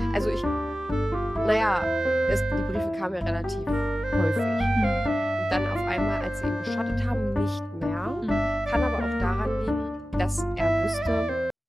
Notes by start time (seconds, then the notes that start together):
Already playing: G1
0.00 E4
0.20 C4 F4
0.43 D2 D4 G4
0.89 G1 D4 A4
1.12 F4 G4
1.35 G1 E4 A4
1.60 C5
1.82 E2 E4
2.05 C4
2.28 G1
2.52 D4
2.74 E2 E4
3.21 G1 E4
3.44 G4
3.67 G1 D4 A#4
4.03 C5
4.13 G2 D4
4.36 A#3 E5
4.60 G1 G5
4.82 C4 F5
5.05 G2 D4 E5
5.51 G1 D4 D5
5.75 F4 F5
5.97 G1 D4 E5
6.21 C5
6.43 G2 D4
6.67 A#3
6.89 G1
7.13 C4
7.36 G2 D4
7.81 G1 D4
8.06 F4
8.28 G1 D4 E5
8.66 D5
8.75 D2 D4
8.98 A#3 A#4
9.20 G1
9.24 G4
9.45 C4 A4
9.66 D2 D4
10.13 G1 D4
10.38 F4
10.59 G1 E4 E5
10.94 D5
11.02 E2 E4 E5
11.07 D5
11.29 C4 C5